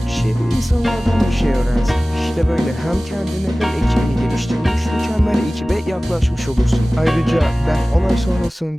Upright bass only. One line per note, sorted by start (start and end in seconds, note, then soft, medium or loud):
0.00 0.14 A#1 loud
0.17 0.51 A#1 medium
0.52 1.02 F1 medium
1.05 1.86 F1 loud
1.90 2.90 D#2 loud
2.93 3.77 D#2 medium
3.81 4.62 A#1 medium
4.66 5.66 D#2 loud
5.69 6.03 D#2 medium
6.03 6.53 A#1 medium
6.57 7.38 A#1 medium
7.41 8.41 A#1 loud
8.44 8.50 A#1 medium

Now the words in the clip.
kişi bu insanlardan bir şey öğrensin. İşte böyle hem kendini hem ekibini geliştirmiş, mükemmel ekibe yaklaşmış olursun. Ayrıca ben 10 ay sonrasını